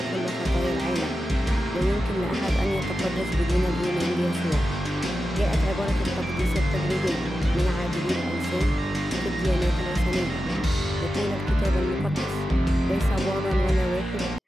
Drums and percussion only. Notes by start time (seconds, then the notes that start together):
0.28 ride
0.45 kick, ride
0.63 snare
0.79 ride
0.95 snare, ride
1.30 kick, ride
1.47 kick, ride
1.81 kick, ride
1.98 kick
2.32 snare
2.41 snare
2.48 kick, ride, splash
2.82 ride
2.99 snare, ride
3.32 kick, ride
3.49 kick, ride
3.83 ride
4.00 snare, ride
4.35 ride
4.52 kick, ride
4.69 snare
4.85 ride
5.02 snare, ride
5.36 kick, ride
5.53 kick, ride
5.88 kick, ride
6.05 snare, ride
6.39 kick, ride
6.56 kick, ride
6.74 snare
6.90 ride
7.07 snare, ride
7.42 kick, ride
7.59 kick, ride
7.93 ride
8.09 snare, ride
8.44 ride
8.61 kick, ride
8.95 ride
9.11 snare, ride
9.45 kick, ride
9.62 kick, ride
9.95 kick, ride
10.13 snare, ride
10.48 snare
10.55 floor tom
10.64 kick, crash
11.14 snare, crash
11.48 kick
11.65 kick, crash
12.16 snare, crash
12.50 kick
12.67 kick, crash
13.01 kick
13.17 snare, crash
13.51 kick
13.69 kick, crash
14.19 snare, crash